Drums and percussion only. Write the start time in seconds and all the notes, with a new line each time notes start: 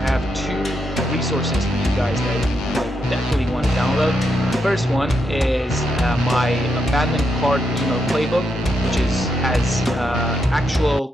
0.07 kick, ride
0.65 ride
0.96 snare, ride
1.54 kick, ride
1.85 kick, ride
2.43 kick, ride
2.75 snare, ride
3.32 kick, ride
3.64 kick, crash
4.21 ride
4.52 snare, ride
5.10 kick, ride
5.41 kick, ride
5.98 kick, ride
6.30 snare, ride
6.88 kick, ride
7.19 kick, ride
7.77 ride
8.08 snare, ride
8.66 kick, ride
8.83 snare
8.97 kick, ride
9.55 kick, ride
9.85 snare, ride
10.43 kick, ride
10.75 kick, ride